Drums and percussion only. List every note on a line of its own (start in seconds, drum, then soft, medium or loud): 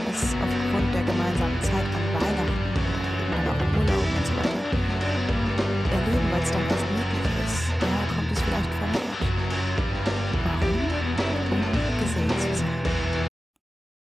0.22 kick loud
0.22 crash medium
0.50 crash medium
0.79 kick loud
0.79 crash medium
1.06 snare loud
1.06 crash medium
1.35 kick loud
1.35 crash medium
1.63 kick loud
1.63 crash medium
1.92 crash medium
2.20 snare loud
2.20 crash medium
2.48 kick loud
2.48 crash medium
2.76 kick loud
2.76 crash medium
3.04 crash medium
3.32 high tom medium
3.46 mid tom medium
3.60 mid tom medium
3.73 floor tom loud
3.88 kick loud
3.88 crash loud
4.16 crash medium
4.44 snare loud
4.44 crash loud
4.73 kick loud
4.73 crash medium
4.88 snare soft
5.01 crash medium
5.29 kick loud
5.29 crash medium
5.44 snare soft
5.58 snare loud
5.58 crash medium
5.85 kick loud
5.85 crash medium
6.13 kick loud
6.13 crash medium
6.42 crash medium
6.69 snare loud
6.69 crash medium
6.97 crash medium
7.12 snare soft
7.25 kick loud
7.25 crash medium
7.53 crash medium
7.68 snare soft
7.81 snare loud
7.81 crash medium
8.09 crash medium
8.36 kick loud
8.36 crash loud
8.65 crash medium
8.93 snare loud
8.93 crash loud
9.21 kick loud
9.21 crash medium
9.37 snare soft
9.50 crash loud
9.78 kick loud
9.78 crash medium
9.93 snare soft
10.05 snare loud
10.05 crash medium
10.33 kick loud
10.33 crash medium
10.62 kick loud
10.62 crash medium
10.90 crash medium
11.17 snare loud
11.17 crash medium
11.46 crash medium
11.61 snare soft
11.73 kick loud
11.73 crash loud
12.01 crash medium
12.16 snare soft
12.29 snare loud
12.29 crash medium
12.57 crash medium
12.85 kick loud
12.85 crash medium
13.13 crash medium